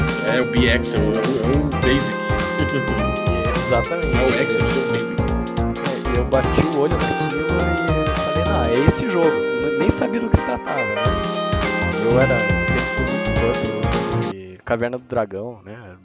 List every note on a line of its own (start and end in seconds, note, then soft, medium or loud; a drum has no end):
0.00 0.56 D#3 medium
0.00 0.13 A#3 medium
0.00 0.57 A#3 medium
0.00 0.13 C4 medium
0.00 0.57 C4 medium
0.00 0.13 D#4 medium
0.00 0.13 G4 medium
0.00 1.83 G4 medium
0.00 1.21 A#4 loud
0.08 0.17 D#3 soft
0.08 snare loud
0.08 clap medium
0.08 closed hi-hat medium
0.28 0.35 D#3 loud
0.28 snare medium
0.28 closed hi-hat soft
0.38 closed hi-hat medium
0.56 0.64 D#2 medium
0.56 1.62 D#3 medium
0.56 1.62 A#3 medium
0.56 1.62 C4 medium
0.56 1.62 F4 medium
0.56 kick medium
0.56 closed hi-hat soft
0.67 0.81 D#2 loud
0.67 kick medium
0.67 closed hi-hat medium
0.85 closed hi-hat medium
0.96 1.10 D#3 loud
0.96 kick medium
0.96 closed hi-hat medium
1.14 1.29 A#3 medium
1.14 1.29 C4 medium
1.14 1.29 D#4 medium
1.14 1.29 G4 medium
1.14 closed hi-hat medium
1.24 snare loud
1.24 clap medium
1.24 closed hi-hat medium
1.43 1.51 D#2 medium
1.43 1.58 A#3 medium
1.43 1.58 C4 medium
1.43 1.58 D#4 medium
1.43 1.58 G4 medium
1.43 closed hi-hat soft
1.53 1.67 D#2 loud
1.53 kick medium
1.53 closed hi-hat medium
1.72 1.80 E2 loud
1.72 1.86 A#3 medium
1.72 1.86 C4 medium
1.72 1.81 D#4 medium
1.72 1.81 G4 medium
1.72 closed hi-hat soft
1.82 1.96 F1 loud
1.82 2.26 F3 medium
1.82 2.03 G#3 medium
1.82 2.26 G#3 medium
1.82 2.03 D#4 medium
1.82 2.26 D#4 medium
1.82 2.03 F4 medium
1.82 2.03 G4 loud
1.82 2.26 G4 medium
1.82 2.09 C5 loud
1.82 kick loud
1.82 closed hi-hat medium
2.00 snare medium
2.00 closed hi-hat medium
2.11 3.00 C5 loud
2.11 closed hi-hat medium
2.29 2.37 F1 medium
2.29 2.82 F3 medium
2.29 2.44 G#3 medium
2.29 2.82 G#3 medium
2.29 2.44 D#4 medium
2.29 2.83 D#4 medium
2.29 2.44 F4 medium
2.29 2.44 G4 medium
2.29 2.83 G4 medium
2.29 kick medium
2.29 closed hi-hat medium
2.39 2.48 F2 soft
2.39 snare loud
2.39 clap medium
2.39 closed hi-hat medium
2.58 2.67 F2 medium
2.58 closed hi-hat soft
2.69 closed hi-hat medium
2.87 2.95 C2 medium
2.87 3.93 F3 medium
2.87 3.93 G#3 medium
2.87 3.93 D#4 medium
2.87 3.93 G4 medium
2.87 closed hi-hat soft
2.98 3.12 C2 medium
2.98 3.52 D#5 loud
2.98 closed hi-hat medium
3.16 closed hi-hat medium
3.26 3.40 F2 loud
3.26 kick loud
3.26 closed hi-hat medium
3.45 3.59 G#3 medium
3.45 3.60 D#4 medium
3.45 3.60 F4 medium
3.45 3.60 G4 medium
3.45 kick medium
3.45 closed hi-hat soft
3.50 3.58 B4 medium
3.55 3.63 C2 soft
3.55 3.85 C5 medium
3.55 snare loud
3.55 clap medium
3.55 closed hi-hat medium
3.74 3.82 C2 medium
3.74 closed hi-hat medium
3.84 5.54 A#4 medium
3.84 closed hi-hat medium
4.02 4.10 A1 medium
4.02 closed hi-hat soft
4.13 4.27 A#1 loud
4.13 4.57 F3 medium
4.13 4.34 A#3 medium
4.13 4.57 A#3 medium
4.13 4.34 C#4 medium
4.13 4.57 C#4 medium
4.13 4.34 F4 medium
4.13 4.34 G#4 loud
4.13 4.57 G#4 medium
4.13 kick loud
4.13 closed hi-hat medium
4.31 snare medium
4.31 closed hi-hat medium
4.42 closed hi-hat medium
4.60 4.68 A#1 medium
4.60 5.13 F3 medium
4.60 4.75 A#3 medium
4.60 5.13 A#3 medium
4.60 4.75 C#4 medium
4.60 5.13 C#4 medium
4.60 4.75 F4 medium
4.60 4.75 G#4 medium
4.60 5.14 G#4 loud
4.60 kick medium
4.60 closed hi-hat medium
4.70 4.78 A#2 soft
4.70 snare loud
4.70 clap medium
4.70 closed hi-hat medium
4.89 4.97 A#2 medium
4.89 closed hi-hat soft
4.99 closed hi-hat medium
5.18 5.26 A#1 medium
5.18 6.23 F3 medium
5.18 6.24 A#3 medium
5.18 6.24 C#4 medium
5.18 6.24 G#4 medium
5.18 kick medium
5.18 closed hi-hat soft
5.28 5.42 A#1 loud
5.28 kick medium
5.28 closed hi-hat medium
5.47 closed hi-hat soft
5.57 5.71 A#2 loud
5.57 kick loud
5.57 closed hi-hat medium
5.75 5.90 A#3 medium
5.75 5.90 C#4 medium
5.75 5.90 F4 medium
5.75 5.91 G#4 medium
5.75 closed hi-hat medium
5.85 snare loud
5.85 clap medium
5.85 closed hi-hat medium
6.04 6.12 A#1 medium
6.04 6.19 A#3 medium
6.04 6.19 C#4 medium
6.04 6.19 F4 medium
6.04 6.19 G#4 medium
6.04 closed hi-hat soft
6.15 6.29 C#2 medium
6.15 kick medium
6.15 closed hi-hat medium
6.33 6.41 D2 medium
6.33 6.48 A#3 medium
6.33 6.42 C#4 medium
6.33 6.43 F4 medium
6.33 6.48 G#4 medium
6.33 closed hi-hat soft
6.44 6.58 D#2 loud
6.44 6.87 F3 medium
6.44 6.65 C#4 medium
6.44 6.87 C#4 medium
6.44 6.65 D#4 medium
6.44 6.88 D#4 medium
6.44 6.65 F4 medium
6.44 6.65 G4 loud
6.44 6.88 G4 loud
6.44 kick loud
6.44 closed hi-hat medium
6.62 snare medium
6.62 closed hi-hat soft
6.73 closed hi-hat medium
6.91 6.99 D#2 loud
6.91 7.44 F3 medium
6.91 7.06 C#4 medium
6.91 7.44 C#4 medium
6.91 7.06 D#4 medium
6.91 7.44 D#4 medium
6.91 7.06 F4 medium
6.91 7.06 G4 medium
6.91 6.96 A4 medium
6.91 kick medium
6.91 closed hi-hat medium
6.99 7.09 D#3 soft
6.99 7.32 G4 medium
6.99 7.48 A#4 medium
6.99 snare loud
6.99 clap medium
6.99 closed hi-hat medium
7.20 7.28 D#3 medium
7.20 closed hi-hat soft
7.30 7.61 A#4 medium
7.30 closed hi-hat medium
7.48 7.57 D#2 medium
7.48 8.45 F3 medium
7.48 8.46 C#4 medium
7.48 8.45 D#4 medium
7.48 7.54 F#4 medium
7.48 closed hi-hat soft
7.56 7.73 D#2 loud
7.56 8.49 G4 medium
7.56 7.90 F5 loud
7.56 closed hi-hat medium
7.78 closed hi-hat medium
7.88 8.02 D#3 loud
7.88 8.17 D#5 loud
7.88 kick loud
7.88 closed hi-hat medium
8.06 8.21 C#4 medium
8.06 8.21 D#4 medium
8.06 8.21 F4 medium
8.06 8.21 G4 medium
8.06 kick medium
8.06 closed hi-hat soft
8.16 8.24 F2 soft
8.16 8.71 D#5 loud
8.16 snare loud
8.16 clap medium
8.16 closed hi-hat medium
8.35 8.43 F2 medium
8.35 closed hi-hat medium
8.45 8.67 D#2 loud
8.45 9.15 G3 medium
8.45 9.16 C4 medium
8.45 9.16 D#4 medium
8.45 9.16 A#4 medium
8.45 closed hi-hat medium
8.64 closed hi-hat soft
8.75 8.95 C4 medium
8.75 8.96 D#4 medium
8.75 8.96 G4 medium
8.75 8.96 A#4 loud
8.75 10.44 A#4 loud
9.22 9.75 G3 medium
9.22 9.36 C4 medium
9.22 9.75 C4 medium
9.22 9.37 D#4 medium
9.22 9.75 D#4 medium
9.22 9.37 G4 medium
9.22 9.37 A#4 medium
9.22 9.75 A#4 medium
9.80 10.85 G3 medium
9.80 10.85 C4 medium
9.80 10.85 D#4 medium
9.80 10.86 A#4 medium
10.37 10.52 C4 medium
10.37 10.52 D#4 medium
10.37 10.52 G4 medium
10.37 10.52 A#4 medium
10.66 10.81 C4 medium
10.66 10.81 D#4 medium
10.66 10.81 G4 medium
10.66 10.81 A#4 medium
10.78 10.94 C5 medium
10.95 11.09 C4 medium
10.95 11.04 D#4 medium
10.95 11.04 G4 medium
10.95 11.10 A#4 medium
10.95 11.32 D#5 loud
11.05 11.19 F1 loud
11.05 11.60 F3 medium
11.05 13.34 F3 medium
11.05 11.26 G#3 medium
11.05 11.60 G#3 medium
11.05 14.32 G#3 medium
11.05 11.26 D#4 medium
11.05 13.34 D#4 medium
11.05 11.60 D#4 medium
11.05 11.26 F4 medium
11.05 13.34 G4 medium
11.05 11.26 G4 loud
11.05 11.61 G4 medium
11.05 kick loud
11.05 closed hi-hat medium
11.05 crash medium
11.23 snare medium
11.23 closed hi-hat medium
11.34 11.66 D#5 loud
11.34 closed hi-hat medium
11.52 11.60 F1 medium
11.52 11.67 G#3 medium
11.52 11.67 D#4 medium
11.52 11.67 F4 medium
11.52 11.67 G4 medium
11.52 kick medium
11.52 closed hi-hat medium
11.62 11.71 F2 soft
11.62 12.73 F3 medium
11.62 12.73 G#3 medium
11.62 12.73 D#4 medium
11.62 12.73 G4 medium
11.62 11.92 C5 medium
11.62 snare loud
11.62 clap loud
11.62 clap medium
11.62 closed hi-hat medium
11.81 11.89 F2 loud
11.81 closed hi-hat soft
11.92 12.19 A#4 medium
11.92 open hi-hat medium
12.10 12.18 C2 medium
12.10 closed hi-hat soft
12.21 12.35 C2 loud
12.21 13.09 C5 loud
12.21 closed hi-hat medium
12.39 closed hi-hat medium
12.49 12.64 F2 loud
12.49 kick loud
12.49 closed hi-hat medium
12.68 12.83 G#3 medium
12.68 12.83 D#4 medium
12.68 12.83 F4 medium
12.68 12.83 G4 medium
12.68 kick medium
12.68 closed hi-hat medium
12.78 12.86 C2 soft
12.78 snare loud
12.78 clap medium
12.78 closed hi-hat medium
12.97 13.05 C2 medium
12.97 closed hi-hat medium
13.07 13.34 F3 medium
13.07 13.35 G#3 medium
13.07 13.35 D#4 medium
13.07 13.35 G#4 medium
13.07 13.94 C#5 medium
13.07 open hi-hat medium
13.25 13.34 A1 medium
13.25 closed hi-hat soft
13.36 13.50 A#1 loud
13.36 14.32 C#3 medium
13.36 13.91 F3 medium
13.36 13.57 A#3 medium
13.36 14.32 A#3 medium
13.36 13.91 A#3 medium
13.36 13.57 C#4 medium
13.36 13.91 C#4 medium
13.36 14.32 F4 medium
13.36 13.57 F4 medium
13.36 13.57 G#4 loud
13.36 13.91 G#4 medium
13.36 kick loud
13.36 closed hi-hat medium
13.54 snare medium
13.54 closed hi-hat medium
13.65 closed hi-hat medium
13.83 13.91 A#1 medium
13.83 13.98 A#3 medium
13.83 13.98 C#4 medium
13.83 13.98 F4 medium
13.83 13.98 G#4 medium
13.83 kick medium
13.83 closed hi-hat medium
13.93 14.02 A#2 soft
13.93 14.32 F3 medium
13.93 14.32 A#3 medium
13.93 14.32 C#4 medium
13.93 14.32 G#4 loud
13.93 snare loud
13.93 clap loud
13.93 clap medium
13.93 closed hi-hat medium
14.12 14.20 A#2 loud
14.12 closed hi-hat soft
14.22 open hi-hat medium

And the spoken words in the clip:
É, o BX, é, é, o, é o Basic. E, exatamente. Não é o X, mas é o Basic. É, e eu bati o olho naquilo e falei, não, é esse jogo. Nem sabia do que se tratava, né? Eu uhum. era, sempre fui muito fã do, de Caverna do Dragão, né?